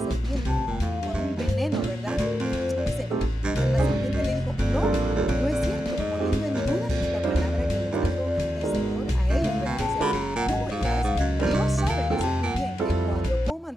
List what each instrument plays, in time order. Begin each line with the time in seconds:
0.10 upright bass A#1, hi-hat pedal, ride
0.23 snare
0.33 snare, ride
0.45 upright bass C2, baritone saxophone C3, vibraphone A5, ride
0.56 upright bass A1
0.67 upright bass F1, baritone saxophone A#2, vibraphone G5
0.79 upright bass E2, baritone saxophone A2, vibraphone F5, hi-hat pedal, ride
1.02 baritone saxophone G2, vibraphone E5, ride
1.13 upright bass F2, baritone saxophone G2
1.18 vibraphone D#5
1.36 baritone saxophone D#2, snare
1.40 vibraphone C5
1.47 upright bass G2, hi-hat pedal, ride
1.72 grand piano A#2 A3 C4 D4 F4, snare, ride
1.82 upright bass A#2, ride
2.06 baritone saxophone F2, vibraphone D5
2.17 baritone saxophone D2, upright bass A2, hi-hat pedal, ride
2.23 vibraphone A#4
2.40 baritone saxophone F2, ride
2.44 vibraphone C5
2.52 upright bass F2, ride
2.76 baritone saxophone F2, vibraphone D5
2.86 upright bass A#1, hi-hat pedal, ride
3.10 grand piano A3 C4 D#4 G4 A4
3.21 upright bass A1, ride
3.44 baritone saxophone G2, vibraphone D#5
3.55 upright bass C2, baritone saxophone D#2, hi-hat pedal, ride
3.59 vibraphone C5
3.76 baritone saxophone F#2, grand piano F#3 C4 D4 D#4 G#4, vibraphone D5, kick, crash
3.89 upright bass G#1
4.12 baritone saxophone F#2, vibraphone D#5, kick, ride
4.23 upright bass F1, hi-hat pedal, ride
4.58 upright bass G1, baritone saxophone F2, vibraphone D5, ride
4.82 grand piano G3 A#3 D4 F4 A4
4.93 upright bass A1, hi-hat pedal, ride
5.15 baritone saxophone D#2, grand piano G3 A#3 D4 F4 A4, vibraphone C#5
5.28 upright bass A#1, baritone saxophone F2, vibraphone D5, ride
5.51 baritone saxophone F2, vibraphone D5
5.62 upright bass D2, hi-hat pedal, ride
5.85 muted upright bass stroke, snare, ride
5.97 upright bass F2, baritone saxophone G#2, ride
6.19 grand piano G#3 C4 D#4 F4 G4
6.32 upright bass G#2, hi-hat pedal, ride
6.54 baritone saxophone D#2, vibraphone C#5, snare
6.65 baritone saxophone F2, upright bass A#2, vibraphone D5, ride
6.89 baritone saxophone F2, vibraphone D5, kick, crash
7.01 upright bass F2, hi-hat pedal
7.23 grand piano G3 D4 D#4 F4 C5, ride
7.34 upright bass D#2, baritone saxophone F2, snare, ride
7.58 kick
7.69 upright bass G2, hi-hat pedal, ride
7.91 baritone saxophone D#2, grand piano G3 D4 D#4 F4 A#4, vibraphone C#5
8.03 upright bass F2, baritone saxophone F2, vibraphone D5, ride
8.25 baritone saxophone F2, vibraphone D5
8.38 upright bass D#2, hi-hat pedal, ride
8.61 grand piano G#3 B3 D#4 F#4 A#4, ride
8.73 upright bass G#1, ride
9.08 upright bass B1, hi-hat pedal, ride
9.29 baritone saxophone F#2, vibraphone E5
9.42 upright bass C#2, baritone saxophone A2, ride
9.46 vibraphone F5
9.65 baritone saxophone B2, vibraphone G5
9.77 upright bass A1, baritone saxophone C#3, vibraphone A5, hi-hat pedal, ride
9.99 baritone saxophone D3, grand piano G#3 C#4 F4 F#4 A#4, vibraphone B5, muted upright bass stroke, ride
10.12 upright bass F#1, baritone saxophone C#3, vibraphone A#5, ride
10.36 baritone saxophone A#2, vibraphone F#5
10.46 upright bass G#1, baritone saxophone F#2, vibraphone D#5, hi-hat pedal, ride
10.68 baritone saxophone G#2, muted upright bass stroke, ride
10.81 upright bass A#1, baritone saxophone A#2, vibraphone F#5, ride
11.04 baritone saxophone G#2, vibraphone F5
11.15 upright bass C#2, vibraphone D#5, hi-hat pedal, ride
11.19 baritone saxophone F#2
11.39 baritone saxophone F2, grand piano G3 C4 D4 D#4 A#4, vibraphone D5, ride
11.51 upright bass C2, baritone saxophone G2, vibraphone D#5, ride
11.75 baritone saxophone G2, vibraphone E5
11.84 upright bass D#2, vibraphone F5, hi-hat pedal, ride
11.89 baritone saxophone A#2
12.09 baritone saxophone A#2, grand piano F#3 C4 D#4 F4 A4, vibraphone G5
12.19 upright bass F2, vibraphone A5, ride
12.23 baritone saxophone C3
12.43 baritone saxophone A#2, vibraphone F#5
12.54 upright bass F#2, hi-hat pedal, ride
12.78 grand piano G3 C4 E4 F4 A4, ride
12.89 upright bass F2, ride
13.12 kick
13.24 upright bass A#1, vibraphone C5, hi-hat pedal, ride
13.46 snare, ride